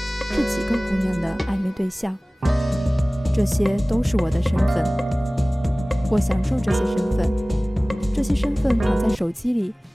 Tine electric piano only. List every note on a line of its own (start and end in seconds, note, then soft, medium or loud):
0.00 0.28 G#3 medium
0.00 0.29 F#4 medium
0.00 0.30 G#4 medium
0.00 0.31 B4 medium
0.30 1.36 G#3 medium
0.30 1.37 F#4 medium
0.35 1.38 B4 medium
0.35 1.39 C#5 medium
2.43 4.53 C3 medium
2.43 4.54 A#3 medium
2.47 4.55 D5 medium
2.47 4.56 D#5 medium
4.55 6.65 C3 medium
4.55 6.66 A#3 medium
4.59 6.67 D5 medium
4.59 4.67 D#5 medium
4.68 6.71 F5 medium
6.68 8.78 G#3 medium
6.68 8.79 F#4 medium
6.72 8.80 A#4 medium
6.72 8.81 B4 medium
8.80 9.16 G#3 medium
8.80 9.16 F#4 medium
8.84 9.16 A#4 medium
8.84 9.16 B4 medium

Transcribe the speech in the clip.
是几个姑娘的暧昧对象。这些都是我的身份，我享受这些身份，这些身份躺在手机里，